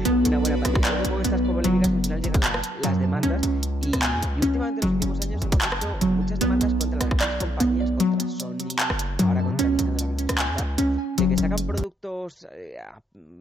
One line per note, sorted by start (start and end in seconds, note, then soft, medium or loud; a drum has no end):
0.05 0.24 B1 loud
0.05 1.63 F#3 medium
0.05 1.23 B3 loud
0.05 1.63 D4 medium
0.05 1.63 B4 medium
0.05 closed hi-hat medium
0.25 0.63 B1 loud
0.25 closed hi-hat medium
0.45 closed hi-hat medium
0.65 1.03 B1 loud
0.65 cross-stick medium
0.65 closed hi-hat medium
0.75 kick medium
0.75 cross-stick medium
0.85 1.64 D5 loud
0.85 clap loud
0.85 closed hi-hat medium
1.05 1.24 B1 loud
1.05 closed hi-hat medium
1.24 1.63 B1 loud
1.24 1.64 B3 medium
1.24 closed hi-hat medium
1.64 1.83 F#1 loud
1.64 2.82 F#3 loud
1.64 closed hi-hat medium
1.84 2.22 F#1 loud
1.84 closed hi-hat medium
2.04 closed hi-hat medium
2.24 2.62 F#1 loud
2.24 closed hi-hat soft
2.34 kick medium
2.34 closed hi-hat medium
2.44 3.23 A5 loud
2.44 clap loud
2.44 closed hi-hat medium
2.54 cross-stick loud
2.64 closed hi-hat medium
2.83 3.15 F#2 loud
2.83 3.23 F#3 medium
2.83 closed hi-hat medium
3.14 3.23 C#3 loud
3.23 3.42 C#2 loud
3.23 4.41 C#4 medium
3.23 closed hi-hat medium
3.43 3.91 C#2 loud
3.43 closed hi-hat medium
3.63 closed hi-hat medium
3.83 closed hi-hat soft
3.93 4.15 C#2 loud
3.93 cross-stick medium
3.93 closed hi-hat medium
4.03 4.82 G#5 loud
4.03 clap loud
4.03 closed hi-hat medium
4.13 4.22 F2 loud
4.22 4.42 C#2 loud
4.22 closed hi-hat medium
4.42 4.61 C#2 loud
4.42 4.82 C#4 medium
4.42 closed hi-hat medium
4.82 5.01 F#1 loud
4.82 6.00 F#3 medium
4.82 closed hi-hat medium
5.02 5.34 F#1 loud
5.02 closed hi-hat medium
5.22 closed hi-hat medium
5.32 5.41 F#2 loud
5.42 5.83 F#1 loud
5.42 closed hi-hat soft
5.52 kick medium
5.52 closed hi-hat medium
5.61 6.41 A5 loud
5.61 clap loud
5.61 closed hi-hat medium
5.72 cross-stick loud
5.81 5.93 F#2 loud
5.81 closed hi-hat medium
5.92 6.01 F#1 loud
6.01 6.39 F#1 loud
6.01 6.41 F#3 medium
6.01 closed hi-hat medium
6.41 6.60 B1 loud
6.41 7.59 B3 loud
6.41 closed hi-hat medium
6.61 6.99 B1 loud
6.61 closed hi-hat medium
6.81 closed hi-hat medium
7.01 7.39 B1 loud
7.01 cross-stick medium
7.01 closed hi-hat medium
7.11 kick medium
7.11 cross-stick medium
7.20 8.00 D5 loud
7.20 clap loud
7.20 closed hi-hat medium
7.40 7.59 B1 loud
7.40 closed hi-hat medium
7.60 7.98 B1 loud
7.60 8.00 B3 medium
7.60 closed hi-hat medium
8.00 9.18 F#3 loud
8.00 closed hi-hat medium
8.20 closed hi-hat medium
8.40 closed hi-hat medium
8.60 closed hi-hat soft
8.70 closed hi-hat medium
8.79 9.59 A5 loud
8.79 clap loud
8.79 closed hi-hat medium
8.90 9.18 F#1 loud
8.90 cross-stick medium
8.99 closed hi-hat medium
9.19 9.51 F#2 loud
9.19 9.59 F#3 medium
9.19 closed hi-hat medium
9.50 9.58 C#3 loud
9.59 9.78 C#2 loud
9.59 10.77 C#4 loud
9.59 closed hi-hat medium
9.79 10.27 C#2 loud
9.79 closed hi-hat medium
9.99 closed hi-hat medium
10.19 closed hi-hat soft
10.29 10.50 C#2 loud
10.29 cross-stick medium
10.29 closed hi-hat medium
10.38 11.18 G#5 loud
10.38 clap loud
10.38 closed hi-hat medium
10.49 10.58 F2 loud
10.58 10.77 C#2 loud
10.58 closed hi-hat medium
10.78 10.97 C#2 loud
10.78 11.18 C#4 medium
10.78 closed hi-hat medium
11.18 11.37 F#1 loud
11.18 11.84 F#3 medium
11.18 closed hi-hat medium
11.38 11.70 F#1 loud
11.38 closed hi-hat medium
11.58 closed hi-hat medium
11.68 11.77 F#2 loud
11.77 11.84 F#1 loud
11.77 closed hi-hat soft